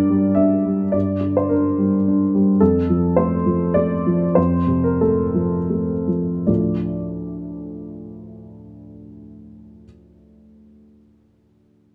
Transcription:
Already playing: G2 G3 D4 A#4 D5
0.10 G3
0.35 D4 E5
0.65 G3
0.92 G2 D5
1.21 D3
1.37 C5
1.49 D4 A#4
1.78 G3
2.08 D4
2.35 G3
2.60 F2 A4
2.89 F3
3.16 A3 C5
3.46 F3
3.74 A3 D5
4.07 F3
4.35 F2 C5
4.67 C3
4.84 A#4
5.01 A3 A4
5.34 F3
5.70 A3
6.08 F3
6.46 D2 A2 F3 A3 D4 F4 D5

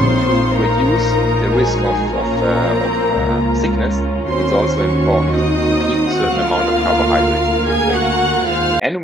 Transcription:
0.00 A#1 A#2 C4 D#4 F4 C5 C6
0.53 A#3 A#4 A#5
1.07 F4
1.56 G#3 F#4 G#4 G#5
2.10 A#3 C#4 F4 A#4 A#5
2.65 C4
3.18 C#2 A#3 F4
3.73 C#4
4.27 D#2 C4 F#4 C5 C6
4.78 C#4 C#5 C#6
5.29 C4 D#5 D#6
5.34 D#4
6.08 F#4 F#5
6.13 F#6
6.35 D2 A#3 F4 A#4 F5 F6
7.39 A#3
7.66 G#4 G#5 G#6
7.92 F#4 F#5 F#6
8.43 D#2 G#3 F4 C5 F5
8.49 F6

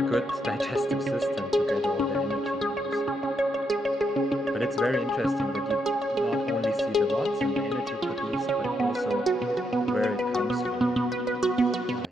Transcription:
0.13 C#5
0.29 C#5
0.45 G#4
0.60 C#5
0.75 G#4
0.91 C#4
1.07 C#4
1.22 C#5
1.38 C#5
1.53 G#4
1.69 C#5
1.84 G#4
1.99 C#4
2.15 C#4
2.30 C#5
2.46 C#5
2.61 G#4
2.77 C#5
2.92 G#4
3.08 C#4
3.23 C#4
3.39 C#5
3.54 C#5
3.70 G#4
3.85 C#5
4.01 G#4
4.16 C#4
4.32 C#4
4.47 C#5
4.63 C#5
4.78 G#4
4.94 C#5
5.09 G#4
5.24 C#4
5.40 C#4
5.55 C#5
5.70 C#5
5.86 G#4
6.02 C#5
6.17 G#4
6.33 C#4
6.48 C#4
6.64 C#5
6.79 C#5
6.95 G#4
7.10 C#5
7.25 G#4
7.41 C#4
7.56 C#4
7.71 G#4
7.87 C#5
8.02 F4
8.18 C#5
8.33 C#4
8.49 C#4
8.64 B3
8.80 B3
8.95 B4
9.11 B4
9.26 F#4
9.42 B3
9.57 F#4
9.73 B3
9.88 B3
10.04 B4
10.19 B4
10.35 F#4
10.50 B3
10.65 F#4
10.81 B3
10.96 B3
11.12 B4
11.27 B4
11.43 F#4
11.58 B3
11.74 F#4
11.89 B3

